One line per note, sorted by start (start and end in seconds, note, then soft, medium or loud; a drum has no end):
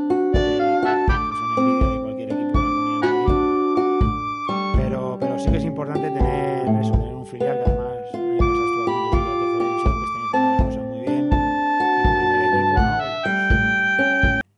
0.00 0.29 D2 medium
0.00 1.04 C4 medium
0.00 0.34 D4 medium
0.10 0.81 F#4 medium
0.34 1.03 D2 medium
0.34 1.05 D4 medium
0.34 0.58 D5 loud
0.34 kick medium
0.59 0.82 F5 medium
0.82 1.05 F#4 medium
0.82 0.93 E5 medium
0.82 0.93 F#5 medium
0.82 1.08 A5 medium
1.08 1.76 D2 medium
1.08 1.16 G5 medium
1.08 1.15 B5 medium
1.08 1.31 D6 loud
1.08 kick medium
1.31 2.03 D6 loud
1.57 3.99 C4 medium
1.81 2.49 D2 medium
1.81 kick medium
2.30 3.28 D4 medium
2.54 3.22 D2 medium
2.54 3.00 D6 loud
2.54 kick medium
3.02 3.75 F#4 medium
3.02 3.10 F#5 medium
3.02 3.09 G#5 medium
3.02 3.29 B5 medium
3.28 3.96 D2 medium
3.28 3.98 D4 medium
3.28 3.73 D6 loud
3.28 kick medium
3.75 3.99 F#4 medium
3.75 4.49 D6 medium
4.01 4.69 A2 medium
4.01 kick medium
4.48 7.40 G3 medium
4.48 4.73 C#6 loud
4.74 5.42 A2 medium
4.74 kick medium
5.21 6.91 C#4 medium
5.47 6.15 A2 medium
5.47 kick medium
5.95 6.91 G4 medium
6.19 6.66 B2 medium
6.19 kick medium
6.66 6.93 A2 medium
6.93 7.61 G2 medium
6.93 kick medium
7.40 9.83 B3 medium
7.65 8.34 G2 medium
7.65 kick medium
8.14 9.11 F4 medium
8.39 9.07 G2 medium
8.39 8.86 D6 loud
8.39 kick medium
8.87 9.59 G4 medium
8.87 9.16 B5 loud
9.12 9.80 G2 medium
9.12 9.83 F4 medium
9.12 9.59 D6 loud
9.12 kick medium
9.60 9.83 G4 medium
9.60 10.31 D6 medium
9.85 10.53 D2 medium
9.85 kick medium
10.33 12.75 C4 medium
10.33 10.58 A5 loud
10.59 11.27 D2 medium
10.59 kick medium
11.07 12.75 D4 medium
11.32 12.00 D2 medium
11.32 12.78 A5 loud
11.32 kick medium
11.80 12.75 F#4 medium
12.05 12.51 F#2 medium
12.05 kick medium
12.52 12.78 G2 medium
12.77 13.46 A2 medium
12.77 13.02 F#5 loud
12.77 kick medium
13.01 13.27 E5 loud
13.25 14.41 G3 medium
13.25 14.41 G5 loud
13.50 14.18 A2 medium
13.50 kick medium
13.98 14.41 C#4 medium
14.23 14.41 A2 medium
14.23 kick medium